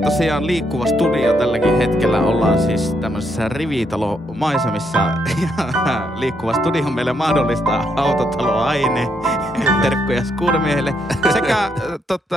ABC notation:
X:1
M:3/4
L:1/16
Q:1/4=75
K:Em
V:1 name="Grand piano"
[df]4 [Ae] [Ac] [Bd]2 [FB]2 [Ac]2 | [Be]8- [Be]2 [eac'e']2 | [gc'e'g']4 [fbd'f']4 [eac'e']4 | [dgbd']2 [cfac']2 [Adfa]2 [dgbd']2 [cfac']2 [eac'e']2 |
[ad'f'a']4 [gc'e'g']4 [fbd'f']4 |]
V:2 name="Grand piano"
(3D,,2 F,2 A,2 (3D2 E2 F2 (3A,,,2 F,2 [CE]2 | [E,,G,A,DF]12 | E,,4 F,4 [DF]4 | A,,,4 F,4 [EA]4 |
C,,4 E,4 [EB]4 |]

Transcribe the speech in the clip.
tosiaan liikkuva studio tälläkin hetkellä. Ollaan siis tämmöisessä rivitalo-maisemissa. Ja liikkuva studio meille mahdollistaa autotaloaine. Kyllä. Terkkuja skuudamiehelle. Sekä totta,